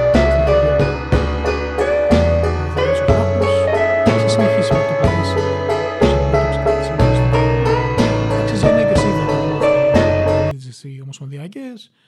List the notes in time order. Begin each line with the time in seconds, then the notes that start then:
Already playing: B1 D4 F#4 G#4 B4 D5
0.13 C#2 F#4 G#4 D5 E5, snare, ride
0.46 F#4 G#4 D5, ride
0.79 F#4 G#4 B4 D5, kick, ride
1.12 D2 F#4 G#4 B4 D5, kick, snare, ride
1.44 F#4 G#4 B4 D5, ride
1.78 F#4 G#4 D5, ride
2.10 E2 F#4 G#4 D5, snare, ride
2.43 F#4 G#4 D5, ride
2.76 F#4 G#4 C#5 D5, ride
3.06 F#2 C#4 E4 G#4 A4 E5, kick, ride
3.40 G#4 A4 C#5, ride
3.67 D#5
3.73 G#4 A4 E5, ride
3.77 E5
4.05 A2 G#4 A4 C#5 E5, snare, ride
4.38 G#4 A4 C#5 E5, ride
4.70 G#4 A4 E5, kick, ride
4.75 C#5
5.03 F#2 G#4 A4 E5, kick, ride
5.07 B4
5.35 G#4 A4 B4, ride
5.68 G#4 A4 E5, ride
6.01 C#2 G#4 A4 C#5, snare, ride
6.33 G#4 A4 E5, ride
6.66 G#4 A4 E5, ride
6.98 B1 C#3 D#4 F#4 A4 C#5 A5, kick, ride
7.32 D#4 A4 A#4 C#5, ride
7.64 D#4 A4 B4, ride
7.97 A1 D#4 A4 C#5, snare, ride
8.30 D#4 A4 C#5, ride
8.63 D#4 A4 D5 D#5, kick, ride
8.94 G#1 D#4 A4 B4 C#5, kick, ride
9.27 D#4 A4 C#5, ride
9.60 D#4 A4 C#5 D5, ride
9.93 F#1 D#4 A4 C#5 D#5, snare, ride
10.26 D#4 A4 C#5, ride